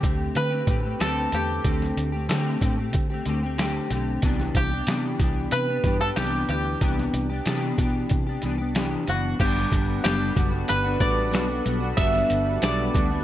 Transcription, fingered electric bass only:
0.03 D2
0.36 D3
0.67 A2
1.01 D2
1.32 E2
1.65 D2
1.97 D2
2.29 D3
2.62 A2
2.95 D3
3.26 D2
3.91 B1
4.23 C2
4.55 C2
4.87 C3
5.20 C2
5.52 C3
5.84 G2
6.17 C2
6.49 D2
6.81 C2
7.13 C2
7.46 C3
7.78 B2
8.11 C3
8.43 C2
9.08 F#1
9.40 G1
9.72 G1
10.05 F#1
10.36 F#1
10.70 G1
11.00 A1
11.34 B1
11.66 B1
11.98 G1
12.30 G1
12.63 B1
12.95 D2

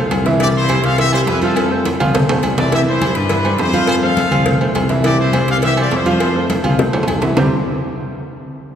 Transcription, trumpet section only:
0.40 G4 D5
0.55 E4 C5
0.83 A4 F5
0.98 G4 E5
1.13 E4 C5
1.27 E4 B4
1.41 C4 A4
2.58 F4 D5
2.73 G4 E5
2.87 E4 C5
3.15 D4 B4
3.58 E4 C5
3.87 F4 C5
4.02 A4 F5
5.05 G4 D5
5.19 E4 C5
5.50 A4 F5
5.64 G4 E5
5.78 F4 D5
5.93 E4 C5
6.08 F4 C5

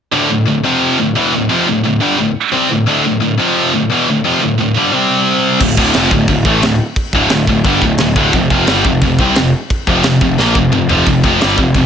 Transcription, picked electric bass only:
5.60 D1
5.78 D1
5.95 F1
6.12 D1
6.28 D1
6.45 A1
6.63 D1
7.13 D1
7.30 D1
7.48 D1
7.65 G1
7.82 D1
7.99 D1
8.16 D1
8.33 F1
8.51 F1
8.68 G1
8.85 F1
9.02 F1
9.19 C2
9.38 F1
9.87 F1
10.05 F1
10.21 F1
10.39 A#1
10.56 F1
10.72 F1
10.90 F1
11.07 F1
11.24 F1
11.42 G1
11.58 F1
11.75 F1

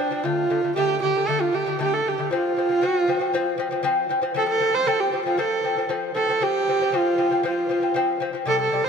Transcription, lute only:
0.10 F3 C4
0.24 D3 A3
0.50 D3 A3
0.63 D3 A3
0.76 D3 A3
1.02 D3 A3
1.16 D3 A3
1.28 D3 A3
1.53 D3 A3
1.66 D3 A3
1.79 D3 A3
2.07 D3 A3
2.18 D3 A3
2.31 F3 C4
2.57 F3 C4
2.69 F3 C4
2.82 F3 C4
3.08 F3 C4
3.19 F3 C4
3.33 F3 C4
3.58 F3 C4
3.71 F3 C4
3.83 F3 C4
4.09 F3 C4
4.22 F3 C4
4.34 F3 C4
4.60 F3 C4
4.73 F3 C4
4.86 F3 C4
5.12 F3 C4
5.26 F3 C4
5.38 F3 C4
5.63 F3 C4
5.77 F3 C4
5.89 F3 C4
6.15 F3 C4
6.28 F3 C4
6.40 F3 C4
6.68 F3 C4
6.81 F3 C4
6.92 F3 C4
7.18 F3 C4
7.31 F3 C4
7.43 F3 C4
7.69 F3 C4
7.82 F3 C4
7.94 F3 C4
8.20 F3 C4
8.33 F3 C4
8.46 C3 G3
8.72 C3 G3
8.84 C3 G3

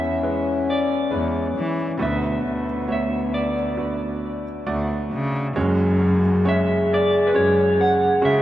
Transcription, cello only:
Already playing: E2
1.12 E2
1.57 E3
2.02 D2
2.46 D2
4.68 D2
5.13 C#3
5.57 F#2
7.34 F#2
8.22 C#3

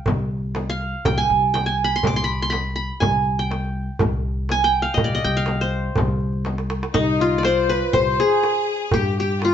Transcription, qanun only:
Already playing: F5 G5
0.70 F5
1.06 G5
1.18 G#5
1.54 G5
1.66 G#5
1.84 B5
1.96 C6
2.07 D6
2.16 C6
2.24 B5
2.42 C6
2.50 B5
2.76 B5
3.00 G#5
3.39 G5
4.51 G#5
4.64 G5
4.82 F5
4.94 D#5
5.04 D5
5.15 D#5
5.24 G5
5.37 F5
5.61 C5
6.94 D#4
7.21 F4
7.38 D5
7.45 C5
7.69 B4
7.93 C5
8.20 G#4
8.94 G4
9.20 G4
9.45 F4

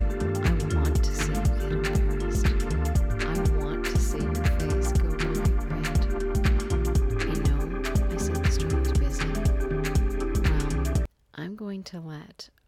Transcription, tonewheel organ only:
Already playing: A#3 D4 F4 A4
0.95 A#3 D4 F4 A4
1.70 A#3 D4 F4 A4
2.95 A#3 D4 F4 G4
3.70 A#3 D4 F4 G4
4.95 A#3 D4 F4 G4
5.70 A#3 D4 F4 G4
6.20 A#3 D4 F4 G4
6.45 A#3 D4 F4 G4
6.70 A#3 D4 F4 G4
6.95 C4 D4 G4 G#4
7.70 C4 D4 G4 G#4
8.95 C4 D4 G4 G#4
9.70 C4 D4 G4 G#4
10.95 C4 D#4 G4 A4

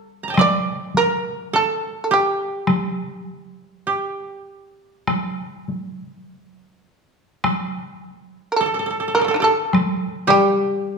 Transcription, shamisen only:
0.41 D5
0.97 A#4
1.56 A4
2.04 A4
2.14 G4
8.52 A#4
8.56 A4
9.15 A#4
9.19 D#3 G3
9.25 A3
9.31 A#3 D4
9.36 D#4
9.40 G4 A4
10.30 G4

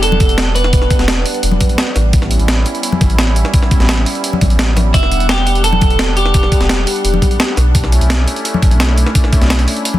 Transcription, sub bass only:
Already playing: E1
0.99 E1
1.43 E1
1.96 A1
2.40 A1
3.01 G1
3.10 A1
3.80 A1
4.41 A1
4.94 E1
6.61 E1
7.04 E1
7.57 B1
8.01 B1
8.63 A1
8.71 B1
9.41 B1

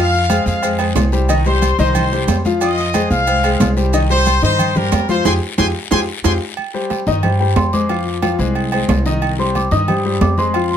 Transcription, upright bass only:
Already playing: F2
0.46 F2
0.95 C2
1.78 C2
2.27 F2
3.10 C2
3.60 C2
4.42 G2
4.92 F2
5.25 F2
5.58 F2
5.91 F2
6.24 F2
7.06 G2
7.56 F2
8.39 C2
8.88 C2
9.71 G2
10.21 F2

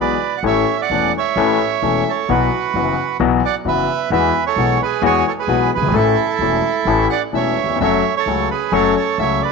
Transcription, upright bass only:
Already playing: B1
0.43 A1
0.90 E1
1.36 A1
1.82 E1
2.29 B1
2.74 F#1
3.20 B1
3.65 F#1
4.10 E2
4.56 B1
5.02 E2
5.47 B1
5.76 F#1
5.82 G1
5.87 G#1
5.92 A1
6.39 E1
6.85 A1
7.33 E1
7.80 F#1
8.26 C#2
8.72 F#1
9.18 C#2

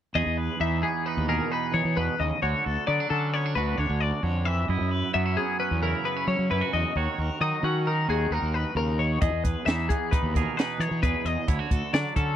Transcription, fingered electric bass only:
0.15 E2
0.26 E2
0.60 E2
1.17 D#2
1.74 E3
1.85 E3
1.97 E2
2.20 D#2
2.42 D2
2.66 D2
2.88 D3
3.10 D3
3.56 D2
3.78 D2
3.89 D2
4.23 F2
4.69 F#2
4.81 F#2
5.15 F#2
5.71 E2
6.27 F#3
6.39 F#3
6.51 F#2
6.73 E2
6.95 D#2
7.18 D#2
7.41 D#3
7.63 D#3
8.08 D#2
8.31 D#2
8.42 D#2
8.75 D#2
9.22 E2
9.32 E2
9.66 E2
10.23 D#2
10.79 E3
10.91 E3
11.03 E2
11.24 E2
11.48 D2
11.71 D2
11.93 D3
12.16 D3

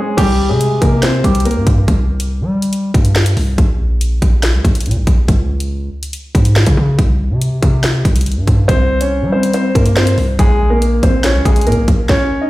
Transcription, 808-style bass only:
0.18 C2
0.50 C3
0.82 C3
1.24 C2
1.56 G2
1.67 G2
1.88 C2
2.41 G3
2.94 G2
3.37 C2
3.58 A#1
4.22 A#1
4.54 C#2
4.65 A#1
4.86 A#2
4.97 A#1
5.07 A#1
5.28 C#2
6.35 G#2
6.67 C#3
6.77 C#3
6.99 C2
7.31 C3
7.62 C3
8.05 C2
8.37 G2
8.47 G2
8.69 C2
9.22 G3
9.75 G2
10.18 C2
10.39 A#1
11.03 A#1
11.35 C#2
11.45 A#1
11.67 A#2
11.77 A#1
11.88 A#1

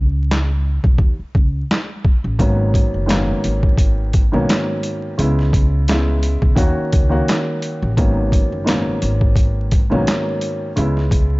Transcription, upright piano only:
2.39 G#2 D#3 F#3 A#3 B3 C#4
3.06 G#2 D#3 F#3 A#3 B3 C#4
4.32 G#2 D#3 F#3 A#3 B3 C#4
5.18 C#3 G#3 B3 E4
5.88 C#3 G#3 B3 E4
6.55 D#3 A#3 C#4 F#4
7.09 D#3 A#3 C#4 F#4
7.97 G#2 D#3 F#3 A#3 B3 C#4
8.65 G#2 D#3 F#3 A#3 B3 C#4
9.90 G#2 D#3 F#3 A#3 B3 C#4
10.76 C#3 G#3 B3 E4

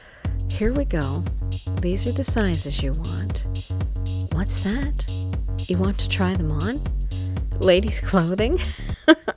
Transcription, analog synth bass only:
0.25 F#2
0.65 F#1
1.01 F#2
1.41 F#2
1.67 F#2
1.92 F#2
2.28 F#2
2.68 F#1
3.04 F#2
3.45 F#2
3.70 F#2
3.95 F#2
4.32 F#2
4.72 F#1
5.08 F#2
5.48 F#2
5.73 F#2
5.99 F#2
6.35 F#2
6.75 F#1
7.11 F#2
7.51 F#2
7.77 C#2
8.02 F#2
8.38 D2
8.78 D1

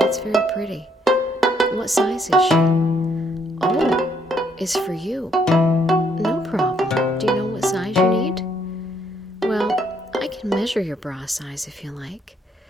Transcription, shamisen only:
0.01 C5
0.34 E5
1.07 C5
1.43 B4
1.60 B4
1.97 G4
2.33 F#4
2.51 E4
3.63 F#4
3.70 F#3
3.74 G3
3.79 B3 C4 G4
3.85 E4 F#4
3.92 B4
3.99 C5
4.31 C5
4.37 B4
4.75 G4
5.33 F#4
5.51 E4
5.89 F#4
6.25 E4
6.59 F#4
6.79 G4
6.97 C5
7.28 B4
7.63 G4
7.98 F#4
9.42 G4
9.60 B4
9.70 F#5
9.78 E5
10.15 C5
10.52 B4

